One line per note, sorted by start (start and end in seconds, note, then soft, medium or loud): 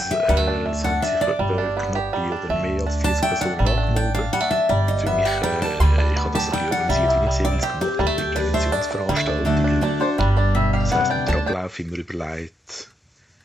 0.00 0.10 G5 loud
0.11 0.29 E5 loud
0.29 0.98 D2 loud
0.29 0.37 G3 medium
0.29 0.40 F#5 loud
0.37 0.65 A3 medium
0.48 0.85 D4 medium
0.66 1.17 A3 medium
0.84 1.03 D4 medium
0.84 1.02 F#5 medium
1.02 1.21 D4 medium
1.02 1.21 E5 medium
1.21 1.58 D4 medium
1.21 1.39 D5 medium
1.39 2.08 G1 medium
1.39 1.91 G3 medium
1.58 2.31 D4 medium
1.77 2.28 B3 medium
1.95 2.46 G4 medium
2.13 2.50 G3 medium
2.32 2.87 D4 medium
2.49 3.18 D2 medium
2.49 3.01 A3 medium
2.87 3.05 D4 medium
3.04 3.41 D4 medium
3.04 3.22 A5 loud
3.23 3.59 A3 medium
3.23 3.41 G5 loud
3.41 3.77 D4 medium
3.41 3.52 F#5 loud
3.59 4.29 A1 medium
3.59 3.66 G3 medium
3.66 3.96 A3 medium
3.78 3.96 D4 medium
3.96 4.15 D4 medium
3.96 4.14 G5 loud
4.14 4.51 D4 medium
4.14 4.32 F5 medium
4.33 4.40 G3 medium
4.33 4.50 F#5 loud
4.40 4.69 A3 medium
4.51 5.62 D4 medium
4.51 4.68 E5 loud
4.69 5.38 G1 loud
4.69 5.43 G3 medium
4.69 4.87 D5 medium
4.88 5.06 D#5 medium
5.06 5.58 B3 medium
5.06 5.25 E5 medium
5.25 6.34 G4 medium
5.25 5.42 F#5 medium
5.43 5.80 G3 medium
5.43 5.61 G5 loud
5.62 5.97 D4 medium
5.62 5.80 A5 medium
5.80 6.48 D2 medium
5.80 6.31 G3 medium
5.80 6.35 B5 loud
5.98 6.49 D4 medium
6.16 6.67 B3 medium
6.35 6.86 G4 medium
6.35 6.52 A5 loud
6.52 6.88 G3 medium
6.52 6.71 G5 loud
6.71 6.89 D4 medium
6.71 6.89 F#5 loud
6.89 7.58 C2 loud
6.89 7.25 G3 medium
6.89 7.41 E5 medium
7.08 7.59 E4 medium
7.27 7.77 G3 medium
7.45 7.80 C4 medium
7.45 7.62 D5 loud
7.63 7.99 G4 medium
7.63 7.80 C5 medium
7.81 7.99 C4 medium
7.81 8.00 G4 medium
7.99 8.68 D2 loud
7.99 8.06 G3 medium
7.99 8.17 A4 loud
8.06 8.36 A3 medium
8.18 8.35 G4 medium
8.36 8.71 D4 medium
8.36 8.53 B4 medium
8.54 9.05 A3 medium
8.54 8.72 C5 loud
8.72 8.90 D4 medium
8.72 9.00 D5 medium
8.91 9.09 D4 medium
9.09 9.78 D2 medium
9.09 9.44 D3 medium
9.09 9.16 G3 medium
9.16 9.45 A3 medium
9.27 9.64 D4 medium
9.45 9.80 D3 medium
9.45 9.80 A3 medium
9.45 9.97 A3 medium
9.45 9.80 D4 loud
9.45 9.81 F#4 medium
9.64 9.83 D4 medium
9.81 9.99 D3 medium
9.81 9.99 A3 medium
9.81 10.00 D4 medium
9.81 10.01 D4 medium
9.81 9.99 F#4 medium
9.81 10.00 D5 medium
10.00 10.37 D4 medium
10.00 10.18 D4 soft
10.00 10.17 F#4 medium
10.00 10.18 C5 medium
10.18 10.88 G1 medium
10.18 10.88 G2 medium
10.18 10.54 G3 medium
10.18 10.36 B4 medium
10.37 11.10 D4 medium
10.37 10.54 D5 medium
10.55 10.90 B2 medium
10.55 11.07 G3 medium
10.55 10.73 E5 medium
10.73 11.25 G4 medium
10.73 10.91 F5 loud
10.91 11.27 C3 medium
10.91 11.27 B3 medium
10.91 11.09 F#5 loud
11.10 11.28 D4 medium
11.10 11.28 G5 loud
11.28 11.53 D2 loud
11.28 11.53 D3 medium
11.28 11.46 D4 medium
11.28 11.47 A5 loud
11.46 11.53 D4 medium
11.46 11.53 G5 loud